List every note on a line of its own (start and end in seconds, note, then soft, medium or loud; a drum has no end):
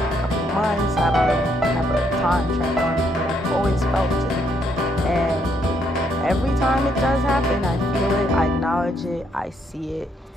0.00 0.28 B2 medium
0.00 0.26 A3 medium
0.00 0.26 D#4 medium
0.00 0.12 G4 medium
0.00 0.26 G4 medium
0.00 0.12 B4 medium
0.00 0.12 D#5 medium
0.00 0.10 A5 medium
0.11 0.27 B1 medium
0.11 0.29 B4 soft
0.11 0.29 D#5 soft
0.11 0.28 A5 soft
0.11 pandeiro medium
0.11 tamborim medium
0.11 shaker medium
0.30 0.73 E2 loud
0.30 0.94 E3 medium
0.30 0.62 B3 medium
0.30 0.62 D4 medium
0.30 0.46 E4 medium
0.30 0.47 G4 medium
0.30 0.63 G4 medium
0.30 0.47 B4 medium
0.30 0.47 D5 medium
0.30 pandeiro medium
0.30 shaker medium
0.30 surdo medium
0.48 0.63 G4 soft
0.48 0.63 B4 soft
0.48 0.63 D5 soft
0.48 pandeiro soft
0.48 tamborim medium
0.48 shaker soft
0.63 muted cavaquinho stroke soft
0.63 pandeiro medium
0.63 tamborim medium
0.63 shaker medium
0.77 0.93 B1 medium
0.77 1.08 B3 medium
0.77 1.08 D4 medium
0.77 1.08 G4 medium
0.77 1.12 G4 medium
0.77 1.12 B4 medium
0.77 1.11 D5 medium
0.77 pandeiro medium
0.77 shaker medium
0.96 1.39 B1 loud
0.96 1.61 B2 medium
0.96 1.13 G5 loud
0.96 pandeiro medium
0.96 shaker medium
0.96 surdo loud
1.14 1.59 B3 medium
1.14 1.59 D4 medium
1.14 1.60 G4 medium
1.14 1.30 G4 soft
1.14 1.30 B4 soft
1.14 1.30 D5 medium
1.14 1.31 F#5 loud
1.14 pandeiro soft
1.14 tamborim medium
1.14 shaker soft
1.28 1.46 E4 medium
1.28 1.46 G4 medium
1.28 1.45 B4 medium
1.28 1.60 D5 loud
1.28 pandeiro medium
1.28 tamborim medium
1.28 surdo medium
1.32 1.43 D5 medium
1.44 1.59 B1 medium
1.44 1.63 G4 medium
1.44 1.62 B4 medium
1.44 1.61 D5 medium
1.44 pandeiro medium
1.44 shaker medium
1.62 2.06 B1 loud
1.62 2.27 E3 medium
1.62 1.95 B3 medium
1.62 1.95 D4 medium
1.62 1.80 E4 medium
1.62 1.96 G4 medium
1.62 1.80 G4 medium
1.62 1.70 E5 loud
1.62 pandeiro medium
1.62 tamborim medium
1.62 shaker medium
1.62 surdo medium
1.67 1.81 B4 medium
1.67 1.81 D5 medium
1.82 1.96 G4 medium
1.82 1.96 B4 medium
1.82 1.96 D5 medium
1.82 pandeiro soft
1.82 shaker soft
1.94 2.81 D5 medium
1.94 muted cavaquinho stroke soft
1.94 pandeiro medium
1.94 tamborim medium
2.11 2.27 B1 medium
2.11 2.41 B3 medium
2.11 2.41 D4 medium
2.11 2.41 G4 medium
2.11 2.46 G4 medium
2.11 2.45 B4 medium
2.11 2.45 D5 medium
2.11 pandeiro medium
2.11 tamborim medium
2.11 shaker medium
2.30 2.73 E2 medium
2.30 2.94 B2 medium
2.30 pandeiro medium
2.30 shaker medium
2.30 surdo loud
2.47 2.93 B3 medium
2.47 2.93 D4 soft
2.47 2.93 G4 medium
2.47 2.61 G4 soft
2.47 2.62 B4 soft
2.47 2.63 D5 soft
2.47 pandeiro soft
2.47 shaker soft
2.62 2.78 E4 medium
2.62 2.78 G4 medium
2.62 2.77 B4 medium
2.62 2.76 D5 medium
2.62 pandeiro medium
2.62 tamborim medium
2.62 shaker medium
2.77 2.93 E2 medium
2.77 2.96 G4 soft
2.77 2.95 B4 soft
2.77 2.94 D5 soft
2.77 4.91 E5 medium
2.77 pandeiro medium
2.77 tamborim medium
2.77 shaker medium
2.96 3.39 E2 medium
2.96 3.60 E3 medium
2.96 3.28 B3 medium
2.96 3.28 D4 medium
2.96 3.12 E4 medium
2.96 3.29 G4 medium
2.96 3.13 G4 medium
2.96 3.13 B4 medium
2.96 3.14 D5 medium
2.96 pandeiro medium
2.96 shaker medium
2.96 surdo medium
3.15 3.28 G4 soft
3.15 3.28 B4 soft
3.15 3.28 D5 medium
3.15 pandeiro soft
3.15 tamborim medium
3.15 shaker soft
3.29 muted cavaquinho stroke soft
3.29 pandeiro medium
3.29 tamborim medium
3.44 3.60 B1 medium
3.44 3.73 B3 medium
3.44 3.74 D4 medium
3.44 3.74 G4 medium
3.44 3.79 G4 medium
3.44 3.78 B4 medium
3.44 3.77 D5 medium
3.44 pandeiro medium
3.44 shaker medium
3.64 4.06 B1 loud
3.64 4.27 B2 medium
3.64 pandeiro medium
3.64 shaker medium
3.64 surdo loud
3.80 4.08 B3 medium
3.80 4.09 D4 medium
3.80 4.09 G4 medium
3.80 3.96 G4 soft
3.80 3.96 B4 soft
3.80 3.96 D5 medium
3.80 pandeiro soft
3.80 tamborim medium
3.80 shaker soft
3.96 4.12 E4 medium
3.96 4.12 G4 medium
3.96 4.11 B4 soft
3.96 4.09 D5 medium
3.96 pandeiro medium
3.96 tamborim medium
3.96 shaker medium
3.96 surdo medium
4.10 4.26 B1 loud
4.10 4.23 B3 medium
4.10 4.23 D4 medium
4.10 4.24 G4 medium
4.10 4.29 G4 medium
4.10 4.28 B4 medium
4.10 4.27 D5 medium
4.10 pandeiro medium
4.10 shaker medium
4.29 4.72 B1 loud
4.29 4.94 E3 medium
4.29 4.61 B3 medium
4.29 4.62 D4 medium
4.29 4.45 E4 soft
4.29 4.46 G4 soft
4.29 4.62 G4 medium
4.29 4.46 B4 medium
4.29 4.45 D5 medium
4.29 pandeiro medium
4.29 tamborim medium
4.29 shaker medium
4.29 surdo medium
4.46 4.60 G4 medium
4.46 4.61 B4 medium
4.46 4.61 D5 medium
4.46 pandeiro soft
4.46 shaker soft
4.61 muted cavaquinho stroke soft
4.61 pandeiro medium
4.61 tamborim medium
4.76 4.93 B1 medium
4.76 5.07 B3 medium
4.76 5.07 D4 medium
4.76 5.07 G4 medium
4.76 5.11 G4 soft
4.76 5.11 B4 medium
4.76 5.10 D5 medium
4.76 pandeiro medium
4.76 tamborim medium
4.76 shaker medium
4.96 5.25 E2 medium
4.96 5.60 B2 medium
4.96 pandeiro medium
4.96 shaker medium
4.96 surdo loud
5.14 5.58 B3 medium
5.14 5.58 D4 medium
5.14 5.59 G4 medium
5.14 5.27 G4 soft
5.14 5.28 B4 soft
5.14 5.29 D5 soft
5.14 pandeiro soft
5.14 tamborim medium
5.14 shaker soft
5.27 5.42 F#2 medium
5.27 5.44 E4 medium
5.27 5.44 G4 medium
5.27 5.43 B4 medium
5.27 5.42 D5 medium
5.27 pandeiro medium
5.43 5.60 E2 medium
5.43 5.61 G4 soft
5.43 5.61 B4 soft
5.43 5.60 D5 medium
5.43 pandeiro medium
5.43 shaker medium
5.43 surdo medium
5.62 6.19 E2 loud
5.62 6.27 E3 medium
5.62 6.08 B3 medium
5.62 6.08 D4 medium
5.62 5.94 E4 medium
5.62 5.94 G4 medium
5.62 6.08 G4 medium
5.62 5.95 B4 medium
5.62 5.95 D5 medium
5.62 pandeiro medium
5.62 shaker medium
5.62 surdo medium
5.81 pandeiro soft
5.81 tamborim medium
5.81 shaker soft
5.95 6.05 E4 medium
5.95 6.05 G4 medium
5.95 6.05 B4 medium
5.95 6.06 D5 medium
5.95 pandeiro medium
5.95 tamborim medium
6.10 6.40 B3 medium
6.10 6.40 D4 medium
6.10 6.40 G4 medium
6.10 6.45 G4 soft
6.10 6.44 B4 soft
6.10 6.44 D5 soft
6.10 pandeiro medium
6.10 shaker medium
6.29 6.43 E2 medium
6.29 6.93 B2 medium
6.29 pandeiro medium
6.29 shaker medium
6.29 surdo loud
6.46 6.89 B1 medium
6.46 6.92 B3 medium
6.46 6.92 D4 medium
6.46 6.92 G4 medium
6.46 6.60 G4 soft
6.46 6.60 B4 soft
6.46 6.61 D5 soft
6.46 pandeiro soft
6.46 shaker soft
6.60 6.77 E4 medium
6.60 6.77 G4 medium
6.60 6.76 B4 medium
6.60 6.74 D5 medium
6.60 pandeiro medium
6.60 tamborim medium
6.75 6.94 G4 soft
6.75 6.94 B4 soft
6.75 6.93 D5 soft
6.75 pandeiro medium
6.75 tamborim medium
6.75 shaker medium
6.95 7.53 B1 loud
6.95 7.59 E3 medium
6.95 7.24 B3 medium
6.95 7.24 D4 medium
6.95 7.27 E4 medium
6.95 7.27 G4 medium
6.95 7.25 G4 medium
6.95 7.28 B4 medium
6.95 7.29 D5 medium
6.95 pandeiro medium
6.95 tamborim medium
6.95 shaker medium
6.95 surdo medium
7.15 pandeiro soft
7.15 shaker soft
7.28 7.60 B3 medium
7.28 7.60 D4 medium
7.28 7.42 E4 medium
7.28 7.43 G4 medium
7.28 7.61 G4 medium
7.28 7.43 B4 medium
7.28 7.44 D5 medium
7.28 pandeiro medium
7.28 tamborim medium
7.28 shaker medium
7.44 7.54 E4 medium
7.44 7.54 G4 medium
7.44 7.54 B4 medium
7.44 7.55 D5 medium
7.44 pandeiro medium
7.44 tamborim medium
7.44 shaker medium
7.63 8.19 B1 loud
7.63 8.26 B2 medium
7.63 pandeiro medium
7.63 shaker medium
7.63 surdo loud
7.79 8.08 B3 medium
7.79 8.08 D4 medium
7.79 8.08 G4 medium
7.79 7.93 G4 soft
7.79 7.94 B4 medium
7.79 7.95 D5 medium
7.79 pandeiro soft
7.79 shaker soft
7.94 8.10 E4 medium
7.94 8.10 G4 medium
7.94 8.09 B4 medium
7.94 8.08 D5 medium
7.94 pandeiro medium
7.94 tamborim medium
7.94 shaker medium
8.09 8.28 B3 medium
8.09 8.28 D4 medium
8.09 8.29 G4 medium
8.09 8.28 G4 soft
8.09 8.27 B4 medium
8.09 8.26 D5 medium
8.09 pandeiro medium
8.09 tamborim medium
8.09 shaker medium
8.28 8.61 E2 medium
8.28 9.13 E3 medium
8.28 9.13 B3 medium
8.28 9.13 D4 medium
8.28 8.56 E4 medium
8.28 9.13 G4 medium
8.28 8.56 G4 medium
8.28 8.57 B4 medium
8.28 8.57 D5 medium
8.28 surdo medium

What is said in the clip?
couple months. I don't really have a time tracker on it, but I've always felt it. And every time it does happen, I feel it, I acknowledge it, I see it.